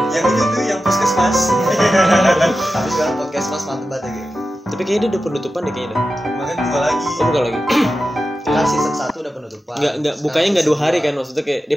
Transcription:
Already playing: A3 D4 F#4 B4 B5
0.24 A2 C5 C6
0.40 D5 D6
0.56 A3 D4 F#4
0.86 G1 G2 D5 D6
1.02 B4 B5
1.17 D1 D2 B4 B5
1.33 C5 C6
1.49 G3 B3 G4 B4 B5
1.66 C5 C6
1.79 G1 G2 D5 D6
1.97 E5 E6
2.12 E2 G3 D5 D6
2.28 C5 C6
2.43 G3 B3 G4
2.60 D5 D6
2.74 D2 F#3
2.91 B4 B5
3.06 C4 D4 F#4 A4 A5
3.36 G2 B3 G4 G5
3.69 B3 D4 G4
4.02 D2
4.34 B3 D4 G4
4.66 G1 G2
4.97 D1 D2
5.31 B3 D4 G4
5.63 G1 G2
5.95 B1 B2 B5
6.10 G5
6.25 B3 D4 G4 G5
6.42 A5
6.58 B1 B2 G5
6.75 A5
6.89 B3 D4 G4 B5
7.06 C6
7.20 B1 B2 B5
7.53 B3 D4 G4 G5
7.67 C6
7.84 B1 B2
8.00 B5
8.16 B3 D4 G4 G5
8.47 D2 D3 A5
8.64 B5
8.78 A3 D4 F#4 C6

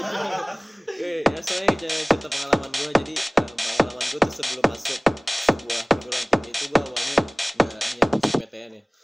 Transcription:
1.26 kick, closed hi-hat
1.37 closed hi-hat
1.47 open hi-hat
1.58 closed hi-hat
1.68 kick, closed hi-hat
1.79 closed hi-hat
1.89 open hi-hat
2.00 open hi-hat
2.11 kick, closed hi-hat
2.21 closed hi-hat
2.32 open hi-hat
2.42 closed hi-hat
2.53 kick, closed hi-hat
2.63 closed hi-hat
2.74 open hi-hat
2.85 closed hi-hat
2.95 kick, closed hi-hat
3.06 closed hi-hat
3.16 open hi-hat
3.27 closed hi-hat
3.37 kick, closed hi-hat
3.48 closed hi-hat
3.58 open hi-hat
3.69 open hi-hat
3.80 kick, closed hi-hat
3.90 closed hi-hat
4.01 open hi-hat
4.11 closed hi-hat
4.22 kick, closed hi-hat
4.32 closed hi-hat
4.43 open hi-hat
4.54 closed hi-hat
4.64 kick, closed hi-hat
4.75 closed hi-hat
4.85 open hi-hat
4.96 closed hi-hat
5.06 kick, closed hi-hat
5.17 closed hi-hat
5.27 open hi-hat
5.38 open hi-hat
5.49 kick, closed hi-hat
5.59 closed hi-hat
5.70 open hi-hat
5.80 closed hi-hat
5.91 kick, closed hi-hat
6.01 closed hi-hat
6.12 open hi-hat
6.23 closed hi-hat
6.33 kick, closed hi-hat
6.44 closed hi-hat
6.54 open hi-hat
6.65 closed hi-hat
6.75 kick, closed hi-hat
6.86 closed hi-hat
6.96 open hi-hat
7.07 open hi-hat
7.18 kick
7.28 closed hi-hat
7.39 open hi-hat
7.49 closed hi-hat
7.60 kick, closed hi-hat
7.70 closed hi-hat
7.81 open hi-hat
7.92 closed hi-hat
8.02 kick, closed hi-hat
8.13 D1, closed hi-hat
8.23 D1, open hi-hat
8.34 D1, closed hi-hat

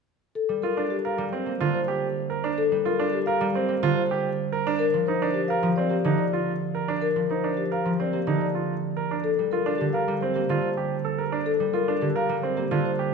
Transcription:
0.35 A4
0.49 G3
0.62 F4 A#4
0.77 D4
0.90 G4
1.05 A#4 F5
1.18 G3
1.33 C4 C5
1.46 A#3
1.60 D3 F4
1.74 C5
1.88 G4
2.30 A#4
2.44 D4
2.58 A4
2.72 G3
2.85 F4 A#4
2.99 D4
3.13 G4
3.26 A#4 F5
3.41 G3
3.54 C4 C5
3.68 A#3
3.83 D3 F4
3.96 C5
4.11 G4
4.52 A#4
4.67 D4
4.79 A#4
4.94 F3
5.06 D#4 C5
5.22 D4
5.34 G4
5.48 A#4 F5
5.63 F3
5.76 C4 D5
5.90 A#3 G4
6.04 D3 D#4
6.18 D5
6.33 F4
6.75 A#4
6.88 D4
7.02 A#4
7.16 F3
7.30 D#4 C5
7.44 D4
7.57 G4
7.72 A#4 F5
7.85 F3
8.00 C4 D5
8.13 A#3 G4
8.27 D3 D#4
8.41 D5
8.55 F4
8.97 A#4
9.11 D4
9.24 A4
9.39 G3
9.51 F4 A#4
9.66 D4
9.78 D3 G4
9.93 A#4 F5
10.08 G3
10.21 C4 C5
10.34 A#3 G4
10.49 D3 F4
10.62 C5
10.77 G4
11.05 A4
11.18 A#4
11.32 D4
11.46 A4
11.60 G3
11.73 F4 A#4
11.88 D4
12.01 D3 G4
12.16 A#4 F5
12.29 G3
12.42 C4 C5
12.57 A#3 G4
12.71 D3 F4
12.85 C5
12.99 G4

